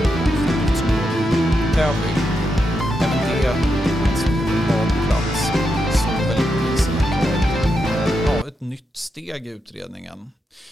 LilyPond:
<<
  \new Staff \with { instrumentName = "Lead electric guitar" } { \time 4/4 \key g \lydian \tempo 4 = 142 g'16 e'16 dis'16 d'16 e'2. | r2 r8 c'''16 a''16 g''16 e''16 d''16 a'16 | g'16 e'16 d'16 d'16 e'2. | r8 a''16 g''16 c''16 a''16 g''16 c''16 a''16 g''16 c''8 g'4 |
r8 a''16 g''16 c''16 a''16 g''16 c''16 a''16 g''16 c''8 a'4 | }
  \new Staff \with { instrumentName = "Overdriven electric guitar" } { \clef bass \time 4/4 \key g \lydian <e b e'>8 <g, d g>4 <c g c'>8 <a e' a'>4 <e b e'>8 <a, e a>8 | <a, e a>4 <g, d g>4 <a, e a>8 <a, e>8 <c g c'>4 | <e b e'>8 <g, d g>4 <c g c'>8 <a, e>8 <a, e a>4 <g, d g>8 | <a, e a>4 <g, d g>4 <a, e a>8 <a, e>8 <c g c'>4 |
<e b e'>8 <g, d g>4 <c g c'>8 <a, e>8 <a, e a>4 <g, d g>8 | }
  \new Staff \with { instrumentName = "Fingered electric bass" } { \clef bass \time 4/4 \key g \lydian e,8 g,,4 c,8 a,4 e,8 a,,8 | a,,4 g,,4 a,,8 a,,8 c,4 | e,8 g,,4 c,8 a,,8 a,,4 g,,8 | a,,4 g,,4 a,,8 a,,8 c,4 |
e,8 g,,4 c,8 a,,8 a,,4 g,,8 | }
  \new DrumStaff \with { instrumentName = "Drums" } \drummode { \time 4/4 <hho bd>8 <hho bd>8 <hho sn>8 <hho bd>8 <hho bd>8 hho8 <hho sn>8 <hho bd>8 | <cymc bd>8 hho8 <hho sn>8 hho8 <hho bd>8 hho8 <hho sn>8 hho8 | <hho bd>8 <hho bd>8 <hho sn>8 <hho bd>8 <hho bd>8 hho8 <hho sn>8 <hho bd>8 | <cymc bd>8 hho8 <hho sn>8 hho8 <hho bd>8 hho8 <hho sn>8 hho8 |
<hho bd>8 <hho bd>8 <hho sn>8 <hho bd>8 <hho bd>8 hho8 <hho sn>8 <hho bd>8 | }
>>